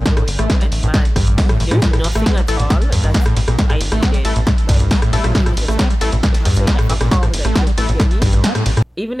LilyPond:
<<
  \new Staff \with { instrumentName = "Analog polysynth" } { \time 4/4 \key a \phrygian \tempo 4 = 136 r1 | r4. <a e' a'>8 r2 | r4. <a e' a'>8 r4. <a e' a'>8 | r4. <a e' a'>8 r2 |
r4. <a e' a'>8 r2 | }
  \new Staff \with { instrumentName = "Acid bass" } { \clef bass \time 4/4 \key a \phrygian a,16 a,16 r16 a16 c'16 g16 r16 a,16 a,16 r16 g,8 c'16 a,16 a,16 bes,16 | a,16 a,16 r16 a16 c'16 g16 r16 a,16 a,16 r16 g,8 c'16 a,16 a,16 bes,16 | a,16 a,16 r16 a16 c'16 g16 r16 a,16 a,16 r16 g,8 c'16 a,16 a,16 bes,16 | a,16 a,16 r16 a16 c'16 g16 r16 a,16 a,16 r16 g,8 c'16 a,16 a,16 bes,16 |
a,16 a,16 r16 a16 c'16 g16 r16 a,16 a,16 r16 g,8 c'16 a,16 a,16 bes,16 | }
  \new Staff \with { instrumentName = "Analog synth bass" } { \clef bass \time 4/4 \key a \phrygian r8 g,,16 a,,16 r8 a,,16 a,,16 r8 a,,16 a,,16 r8 a,,16 a,16 | r8 a,,16 a,,16 r8 a,,16 a,,16 r8 e,16 a,,16 r8 a,,16 a,,16 | r8 g,,16 a,,16 r8 a,,16 a,,16 r8 c,16 c,16 r8 a,,16 a,,16 | r8 a,,16 a,,16 r8 a,,16 a,,16 r8 e,16 a,,16 r8 a,,16 a,,16 |
r8 g,,16 a,,16 r8 a,,16 a,,16 r8 a,,16 a,,16 r8 a,,16 a,16 | }
  \new DrumStaff \with { instrumentName = "Drums" } \drummode { \time 4/4 <hh bd sn tamb>16 <hh ss>16 <hho tamb>16 <hh ss>16 <hh bd sn tamb>16 hh16 <hho tamb>16 hh16 <hh bd sn tamb>16 <hh sn>16 <hho bd ss tamb>16 hh16 <hh hho bd sn>16 <hh ss>16 <hho tamb>16 <hh ss>16 | <hh bd cymr sn tamb>16 <hh ss sn>16 <hho cymr tamb>16 <hh ss>16 <hh bd cymr sn tamb>16 hh16 <hho cymr tamb>16 <hh sn>16 <hh bd cymr sn tamb>16 <hh sn>16 <hho cymr tamb>16 hh16 <hh bd cymr sn tamb>16 <hh ss sn>16 <hho cymr tamb>16 <hh ss>16 | <hh bd cymr sn tamb>16 <hh ss>16 <hho cymr tamb>16 <hh ss>16 <hh bd cymr sn tamb>16 hh16 <hho cymr tamb>16 hh16 <hh bd cymr sn tamb>16 <hh sn>16 <hho bd cymr tamb>16 hh16 <hh hho bd cymr sn>16 <hh ss>16 <hho cymr tamb>16 <hh ss>16 | <hh bd cymr sn tamb>16 <hh ss sn>16 <hho cymr tamb>16 <hh ss>16 <hh bd cymr sn tamb>16 hh16 <hho cymr sn tamb>16 <hh sn>16 <hh bd cymr sn tamb>16 <hh sn tamb>16 <hho cymr sn>16 <hh tamb>16 <hh bd cymr sn tamb>16 <hh ss sn>16 <hho cymr tamb>16 <hh ss>16 |
<hh bd cymr sn tamb>16 <hh ss>16 <hho cymr tamb>16 <hh ss>16 <hh bd cymr sn tamb>16 hh16 <hho cymr tamb>16 hh16 <hh bd cymr sn tamb>16 <hh sn>16 <hho bd cymr ss tamb>16 <hh sn>16 <hh cymr sn tamb>16 <hh ss>16 <hho cymr sn tamb>16 <hh ss>16 | }
>>